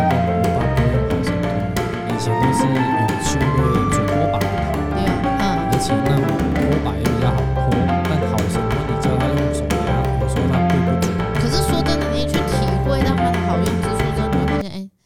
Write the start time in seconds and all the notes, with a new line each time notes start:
Already playing: F2 D#3 D#4 D#5 G5
0.10 F5, high bongo, high conga, high timbale, claves
0.27 A3 A4 C5, high bongo, high conga
0.44 high bongo, high conga, high timbale, low timbale
0.60 C2 D#3 D#4 D#5, high bongo, high conga, high timbale
0.77 high bongo, high conga, low conga, high timbale, claves
0.93 A3 A4 C5, high bongo, high conga
1.09 A#1, high bongo, low bongo, high conga, high timbale, low timbale
1.26 D3 D4 D5, high conga, high timbale, claves
1.43 D3 D4 D5 F5, high bongo, high conga, high timbale
1.60 high bongo, high conga
1.76 F3 F4 A4 F5, high bongo, high conga, high timbale, low timbale, claves
1.93 A#2, high bongo, high timbale
2.09 D3 D4 D5 A5, high bongo, high conga
2.26 F3 A3 F4 A#5, high bongo, high conga
2.42 A2, high bongo, low bongo, high conga, high timbale, low timbale, claves
2.59 C3 C4 C5, high conga, high timbale
2.75 A5, high bongo, high conga, high timbale, claves
2.92 D#3 D#4 G4, high bongo, high conga
3.08 A5, high bongo, high conga, high timbale, low timbale
3.25 D2 D3 D4 D5, high bongo, high conga, high timbale
3.41 high bongo, high conga, low conga, high timbale, claves
3.45 C6
3.58 F#3 F#4 A4, high bongo, high conga, low conga
3.62 D6
3.74 G1, high bongo, low bongo, high conga, high timbale, low timbale
3.92 D3 D4 D5, high conga, high timbale, claves
4.08 D3 D4 D5 F5, high bongo, high conga, high timbale
4.24 high bongo, high conga
4.41 F3 F4 G4 F5, high bongo, high conga, high timbale, low timbale, claves
4.57 D2, high bongo, high timbale
4.68 E5
4.74 D3 D4 D5, high bongo, high conga
4.91 F3 F4 G4, high bongo, high conga
5.07 A1 F5, high bongo, low bongo, high conga, high timbale, low timbale, claves
5.23 C#3 C#4 C#5 G5, high conga, high timbale
5.40 high bongo, high conga, high timbale, claves
5.56 E3 E4 G4, high bongo, high conga
5.72 high bongo, high conga, high timbale, low timbale
5.89 A2 C#3 C#4 C#5, high bongo, high conga, high timbale
6.05 high bongo, high conga, low conga, high timbale, claves
6.17 high bongo
6.22 E3 E4 G4, high conga
6.29 low bongo
6.39 D2, low bongo, high conga, low timbale
6.52 D3, low bongo, low timbale
6.56 D4 D5, high conga, claves
6.62 low bongo
6.72 D3 D4 D5, high bongo, high conga, high timbale
6.89 high bongo, high conga
7.05 F3 F4 A4, high bongo, high conga, high timbale, low timbale
7.21 C2 G3 G4 C5, high bongo, high timbale
7.38 high bongo, high conga
7.55 G3 G4 C5, high bongo, high conga
7.72 F2, high bongo, low bongo, high conga, high timbale, low timbale
7.88 F3 F4 F5, high conga, high timbale
8.05 high bongo, high conga, high timbale
8.21 A3 A4 C5, high bongo, high conga
8.38 high bongo, high conga, high timbale, low timbale
8.54 A1 G3 G4 A4, high bongo, high conga, high timbale
8.71 high bongo, high conga, low conga, high timbale
8.87 G3 G4 A4, high bongo, high conga
9.04 D2, high bongo, low bongo, high conga, high timbale, low timbale
9.20 D3 D4 D5, high timbale
9.37 D3 D4 D5, high bongo, high conga, high timbale
9.54 high bongo, high conga
9.70 F3 F4 A4, high bongo, high conga, high timbale, low timbale
9.87 C2 G3 G4 C5, high bongo, high timbale
10.03 high bongo, high conga
10.20 G3 G4 C5, high bongo, high conga
10.36 F2, high bongo, low bongo, high conga, high timbale, low timbale
10.53 F3 F4 F5, high conga, high timbale
10.70 high bongo, high conga, high timbale
10.86 A3 A4 C5, high bongo, high conga
11.02 high bongo, high conga, high timbale, low timbale
11.18 A1 G3 G4 A4, high bongo, high conga, high timbale
11.35 high bongo, high conga, low conga, high timbale
11.52 C#2 G3 G4 A4, high bongo, high conga
11.68 D2, high bongo, low bongo, high conga, high timbale, low timbale
11.85 D3 D4 D5, high timbale
12.01 D3 D4 D5, high bongo, high conga, high timbale
12.18 high bongo, high conga
12.34 F3 F4 A4, high bongo, high conga, high timbale, low timbale, claves
12.51 C2 G3 G4 C5, high bongo, high timbale
12.67 high bongo, high conga
12.84 G3 G4 C5, high bongo, high conga
13.00 F2, high bongo, low bongo, high conga, high timbale, low timbale, claves
13.17 F3 F4 F5, high conga, high timbale
13.33 high bongo, high conga, high timbale, claves
13.50 A3 A4 C5, high bongo, high conga
13.66 high bongo, high conga, high timbale, low timbale
13.83 A1 G3 G4 A4, high bongo, high conga, high timbale
13.99 high bongo, high conga, low conga, high timbale, claves
14.16 C#2 G3 G4 A4, high bongo, high conga
14.33 D2, high bongo, low bongo, high conga, high timbale, low timbale
14.48 D3 D4 D5, high timbale, claves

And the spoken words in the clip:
来讲，我爸不会用好神拖呢，以前都是用秋瑞准拖把来淘嘛。对啊，嗯，而且那种拖把也比较好拖，但好神拖你叫他用手压，有时候他对不准。可是说真的，你去体会到它的好用之处之后，你会发现，哎。